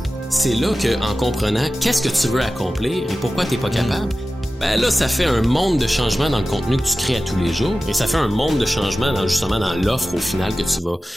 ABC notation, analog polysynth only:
X:1
M:4/4
L:1/8
Q:1/4=89
K:F
V:1 name="Analog polysynth"
c2 z B A2 c2 | A2 G4- G z | A3 G3 z F | A6 z2 |]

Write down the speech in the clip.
c'est là que en comprenant qu'est-ce que tu veux accomplir et pourquoi tu n'es pas mm. capable, ben là, ça fait un monde de changement dans le contenu que tu crées à tous les jours, et ça fait un monde de changement dans justement dans l'offre au final que tu vas